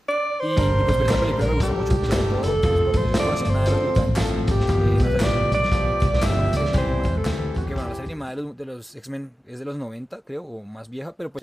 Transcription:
0.08 alto saxophone D5
0.40 alto saxophone C5
0.56 fingered electric bass G1, grand piano G3 D4 A#4, tonewheel organ G3 A#3 D4, kick, closed hi-hat, tambourine, muted conga
0.74 muted conga
0.88 fingered electric bass A#1, kick, closed hi-hat, tambourine, high conga
0.99 high conga
1.09 fingered electric bass A1, grand piano G3 D4 A#4, snare, clap, closed hi-hat, tambourine
1.24 low conga
1.33 alto saxophone C5
1.39 fingered electric bass A#1, alto saxophone A#4, closed hi-hat, tambourine, high conga
1.60 grand piano G3 D4 A4, alto saxophone G4, kick, closed hi-hat, tambourine, muted conga
1.76 muted conga
1.90 fingered electric bass C2, kick, closed hi-hat, tambourine, high conga
2.02 fingered electric bass A#1, snare
2.11 fingered electric bass G1, grand piano G3 D4 A4, snare, clap, closed hi-hat, tambourine, muted conga, high conga
2.29 muted conga
2.43 fingered electric bass F#1, alto saxophone A4, closed hi-hat, tambourine
2.53 low conga
2.63 fingered electric bass F1, grand piano F3 C4 A4, tonewheel organ F3 A3 C4, kick, closed hi-hat, tambourine
2.79 muted conga
2.94 fingered electric bass A1, alto saxophone C5, kick, closed hi-hat, tambourine, high conga
3.03 high conga
3.14 grand piano F3 C4 A4, snare, clap, closed hi-hat, tambourine, muted conga
3.19 alto saxophone D5
3.28 muted fingered electric bass stroke, muted conga, low conga
3.45 fingered electric bass G1, closed hi-hat, high conga
3.49 alto saxophone C5
3.66 grand piano F3 C4 A4, closed hi-hat, tambourine, muted conga
3.81 muted conga
3.95 fingered electric bass A1, kick, closed hi-hat, tambourine, high conga
4.08 fingered electric bass A#1
4.16 fingered electric bass A1, grand piano F3 C4 A4, snare, clap, closed hi-hat, tambourine, muted conga, high conga
4.47 fingered electric bass G#1, alto saxophone G4, kick, closed hi-hat, tambourine
4.58 snare, low conga
4.67 fingered electric bass G1, grand piano F3 B3 G4, tonewheel organ G3 B3, kick, closed hi-hat, tambourine
4.84 muted conga
4.98 fingered electric bass B1, kick, closed hi-hat, tambourine, high conga
5.03 alto saxophone B4
5.10 high conga
5.20 fingered electric bass A1, grand piano F3 B3 G4, snare, clap, closed hi-hat, tambourine, muted conga
5.24 alto saxophone D5
5.35 low conga
5.50 fingered electric bass B1, closed hi-hat, high conga
5.54 alto saxophone D5
5.63 snare
5.71 grand piano F3 B3 G4, kick, closed hi-hat, muted conga
6.00 fingered electric bass C2, kick, closed hi-hat, tambourine, high conga
6.12 fingered electric bass B1, snare
6.22 fingered electric bass G1, grand piano F3 B3 G4, alto saxophone E5, snare, clap, closed hi-hat, tambourine, muted conga, high conga
6.53 fingered electric bass C#2, alto saxophone D5, closed hi-hat, tambourine
6.64 snare, low conga
6.73 fingered electric bass C2, grand piano E3 C4 G4, tonewheel organ E3 C4, kick, closed hi-hat, tambourine
6.78 alto saxophone C5
6.89 muted conga
7.04 fingered electric bass E2, kick, closed hi-hat, tambourine, high conga
7.15 alto saxophone A4, high conga
7.25 fingered electric bass D2, grand piano E3 C4 G4, snare, clap, closed hi-hat, tambourine, muted conga
7.39 low conga
7.55 fingered electric bass E2, alto saxophone G4, kick, closed hi-hat, tambourine, high conga
7.75 grand piano E3 C4 G4, kick, closed hi-hat
7.91 muted conga
8.05 fingered electric bass F2, kick, closed hi-hat, tambourine, high conga
8.17 fingered electric bass E2, snare
8.26 fingered electric bass C2, grand piano E3 C4 G4, snare, clap, closed hi-hat, tambourine, high conga
8.57 fingered electric bass C#2, kick, open hi-hat, tambourine
8.67 low conga

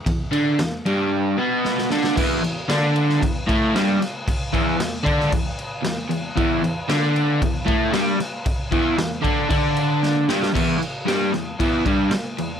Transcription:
0.06 overdriven electric guitar E2, kick, ride
0.31 overdriven electric guitar D3 D4, ride
0.59 overdriven electric guitar E2, snare, ride
0.86 overdriven electric guitar G2 G3, ride
1.37 overdriven electric guitar B2 B3
1.65 snare
1.78 snare
1.91 overdriven electric guitar D3 D4, snare
2.04 snare
2.16 overdriven electric guitar E2 E3, kick, crash
2.42 overdriven electric guitar E2, crash
2.68 overdriven electric guitar D3 D4, snare, crash
2.96 crash
3.09 snare
3.21 overdriven electric guitar E2, kick, crash
3.47 overdriven electric guitar A2 A3, kick, crash
3.75 overdriven electric guitar G2 G3, snare, crash
4.01 muted overdriven electric guitar stroke, snare, crash
4.28 muted overdriven electric guitar stroke, kick, crash
4.53 overdriven electric guitar E2 E3, kick, crash
4.78 overdriven electric guitar E2, snare, crash
5.03 overdriven electric guitar D3 D4, kick, crash
5.20 snare
5.29 overdriven electric guitar E2, kick, crash
5.59 crash
5.83 overdriven electric guitar E2, snare, crash
6.10 overdriven electric guitar E2, crash
6.36 overdriven electric guitar E2 E3, kick, crash
6.62 overdriven electric guitar E2, crash
6.89 overdriven electric guitar D3 D4, snare, crash
7.16 crash
7.42 overdriven electric guitar E2, kick, crash
7.66 overdriven electric guitar A2 A3, kick, crash
7.92 overdriven electric guitar G2 G3, snare, crash
8.20 muted overdriven electric guitar stroke, snare, crash
8.46 muted overdriven electric guitar stroke, kick, crash
8.71 overdriven electric guitar E2 E3, kick, crash
8.98 overdriven electric guitar E2, snare, crash
9.22 overdriven electric guitar D3 D4, kick, crash
9.49 overdriven electric guitar D3 D4, kick, crash
9.77 crash
10.03 snare
10.28 overdriven electric guitar G2 G3, snare
10.43 snare
10.53 overdriven electric guitar E2 E3, kick, crash
10.79 muted overdriven electric guitar stroke, crash
11.05 overdriven electric guitar G2 G3, snare, crash
11.33 overdriven electric guitar E2, snare, crash
11.59 overdriven electric guitar E2 E3, kick, crash
11.86 overdriven electric guitar G2 G3, kick, crash
12.11 muted overdriven electric guitar stroke, snare, crash
12.38 overdriven electric guitar E2, crash

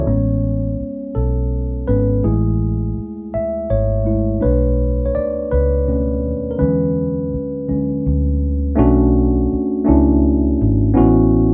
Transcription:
Already playing: tine electric piano C#5
0.06 fingered electric bass A1, tine electric piano G#3 B3 C#4
0.80 muted fingered electric bass stroke
1.15 fingered electric bass B1, tine electric piano A4
1.87 fingered electric bass G#1, tine electric piano G#3 B3 C#4 B4
2.23 fingered electric bass A1, tine electric piano G#3 A3 E4 G#4
2.98 muted fingered electric bass stroke
3.34 tine electric piano E5, muted fingered electric bass stroke
3.70 fingered electric bass G#1, tine electric piano C#5
4.05 tine electric piano G#3 A3 E4
4.41 fingered electric bass B1, tine electric piano A3 D4 B4 C#5
5.06 tine electric piano C#5
5.15 tine electric piano D5, muted fingered electric bass stroke
5.51 fingered electric bass C#2, tine electric piano B4
5.88 tine electric piano B2 A3 C#4
6.25 fingered electric bass D#2
6.51 tine electric piano A#4
6.58 fingered electric bass E2, tine electric piano D3 F#3 G#3 C#4 B4
7.34 muted fingered electric bass stroke
7.68 tine electric piano D3 F#3 G#3 C#4, muted fingered electric bass stroke
8.06 fingered electric bass D2
8.75 fingered electric bass B1, tine electric piano A3 C#4 D4 F#4
9.53 muted fingered electric bass stroke
9.84 fingered electric bass C#2, tine electric piano A3 C#4 D4 E4
10.61 fingered electric bass G#1
10.94 fingered electric bass A1, tine electric piano B3 C#4 E4 F#4

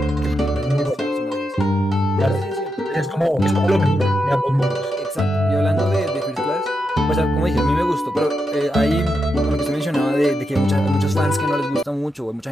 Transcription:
Already playing: tine electric piano D2, nylon-string guitar D3
0.02 mandolin C5
0.09 mandolin C5
0.17 mandolin C5
0.24 mandolin C5
0.38 nylon-string guitar D4 F#4 A4, mandolin D5
0.47 mandolin D5
0.56 mandolin D5
0.63 mandolin D5
0.70 mandolin D5
0.78 mandolin D5
0.85 mandolin D5
0.98 nylon-string guitar D4 F#4 A4, mandolin C5
1.32 mandolin C5
1.54 mandolin C5
1.58 tine electric piano G2, nylon-string guitar G3, mandolin A#4
1.91 mandolin A4
2.17 nylon-string guitar G4 A4 A#4, mandolin G4
2.27 mandolin G4
2.34 mandolin G4
2.41 mandolin G4
2.51 mandolin G4
2.57 mandolin G4
2.66 mandolin G4
2.72 mandolin G4
2.78 nylon-string guitar G4 A4 A#4, mandolin G4
2.86 mandolin G4
2.94 mandolin G4
3.39 tine electric piano G2, nylon-string guitar G3, mandolin A4
3.50 mandolin A4
3.55 mandolin A4
3.64 mandolin A4
3.71 mandolin A4
3.80 mandolin A4
3.86 mandolin A4
4.00 nylon-string guitar F#4 G4 B4, mandolin B4
4.58 nylon-string guitar F#4 G4 B4
4.62 mandolin D5
4.70 mandolin D5
4.75 mandolin D5
4.83 mandolin D5
4.91 mandolin D5
4.97 mandolin D5
5.05 mandolin D5
5.18 tine electric piano G2, nylon-string guitar D3, mandolin E5
5.76 nylon-string guitar F#4 G4 B4, mandolin D5
5.86 mandolin D5
5.94 mandolin D5
6.01 mandolin D5
6.07 mandolin D5
6.15 mandolin D5
6.22 mandolin D5
6.36 nylon-string guitar F#4 G4 B4, mandolin A4
6.66 mandolin B4
6.89 mandolin B4
6.96 tine electric piano D2, nylon-string guitar D3, mandolin A4
7.56 nylon-string guitar D4 F#4 A4, mandolin B4
8.15 nylon-string guitar D4 F#4 A4, mandolin D5
8.24 mandolin D5
8.30 mandolin D5
8.38 mandolin D5
8.47 mandolin D5
8.53 mandolin D5
8.61 mandolin D5
8.74 tine electric piano D2, nylon-string guitar A3, mandolin E5
8.83 mandolin E5
8.91 mandolin E5
8.99 mandolin E5
9.06 mandolin E5
9.15 mandolin E5
9.22 mandolin E5
9.34 nylon-string guitar D4 F#4 A4, mandolin D5
9.44 mandolin D5
9.51 mandolin D5
9.59 mandolin D5
9.66 mandolin D5
9.74 mandolin D5
9.80 mandolin D5
9.94 nylon-string guitar D4 F#4 A4, mandolin C5
10.24 mandolin D5
10.55 tine electric piano G2, nylon-string guitar G3, mandolin A4
10.64 mandolin A4
10.72 mandolin A4
10.78 mandolin A4
10.87 mandolin A4
10.93 mandolin A4
11.02 mandolin A4
11.15 nylon-string guitar E4 G4 B4, mandolin B4
11.24 mandolin B4
11.31 mandolin B4
11.39 mandolin B4
11.47 mandolin B4
11.53 mandolin B4
11.62 mandolin B4
11.74 nylon-string guitar E4 G4 B4, mandolin D5

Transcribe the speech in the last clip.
que, que muy personajes. Claro, es cierto. Es como, es como lo mejor de ambos mundos. Exacto. Y hablando de, de First Class, pues como dije, a mí me gustó, pero eh, ahí con lo que usted mencionaba de, de que hay, mucha, muchos fans que no les gusta mucho, o hay mucha